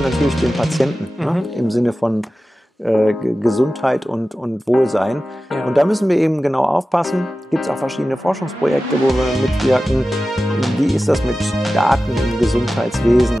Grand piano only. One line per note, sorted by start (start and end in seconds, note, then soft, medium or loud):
0.12 0.48 A#3 medium
0.12 0.48 C#4 medium
0.12 0.48 D#4 medium
0.12 0.48 G4 medium
0.12 0.48 A#4 medium
0.89 1.13 G#3 medium
0.89 1.13 C4 medium
0.89 1.13 D#4 medium
0.89 1.13 G#4 medium
1.40 1.88 G#3 medium
1.40 1.88 C4 medium
1.40 1.88 D#4 medium
1.40 1.88 G#4 medium
2.94 3.18 G#3 medium
2.94 3.18 C4 medium
2.94 3.18 D#4 medium
2.94 3.18 G#4 medium
3.45 3.93 G#3 medium
3.45 3.93 C4 medium
3.45 3.93 D#4 medium
3.45 3.93 G#4 medium
4.73 5.35 G3 medium
4.73 5.35 C4 medium
4.73 5.35 D#4 medium
4.73 5.35 G4 loud
5.50 5.98 G3 medium
5.50 5.98 C4 medium
5.50 5.98 D#4 medium
5.50 5.98 A#4 medium
7.04 7.28 G3 medium
7.04 7.28 C4 medium
7.04 7.28 D#4 medium
7.04 7.28 G4 medium
7.55 8.03 G3 medium
7.55 8.03 C4 medium
7.55 8.03 D#4 medium
7.55 8.03 G4 medium
9.09 9.57 G#3 medium
9.09 9.57 C4 medium
9.09 9.57 D#4 medium
9.09 9.57 G#4 medium
9.09 9.57 C5 medium
10.12 10.24 G#3 medium
10.12 10.24 C4 medium
10.12 10.24 D#4 medium
10.12 10.24 G#4 medium
10.12 10.24 D#5 medium
10.37 10.73 G#3 medium
10.37 10.73 C4 medium
10.37 10.73 D#4 medium
10.37 10.73 G#4 medium
10.37 10.73 C5 medium
11.14 11.62 G#3 medium
11.14 11.62 C4 medium
11.14 11.62 D#4 medium
11.14 11.62 G#4 medium
11.14 11.62 C5 medium
12.17 12.29 G#3 medium
12.17 12.29 C4 medium
12.17 12.29 D#4 medium
12.17 12.29 G#4 medium
12.17 12.29 C5 medium
12.43 12.78 G#3 medium
12.43 12.78 C4 medium
12.43 12.78 D#4 medium
12.43 12.78 G#4 medium
12.43 12.79 C5 medium
12.94 13.38 G3 loud
12.94 13.38 C4 medium
12.94 13.38 D#4 medium
12.94 13.38 G4 medium
12.94 13.38 C5 loud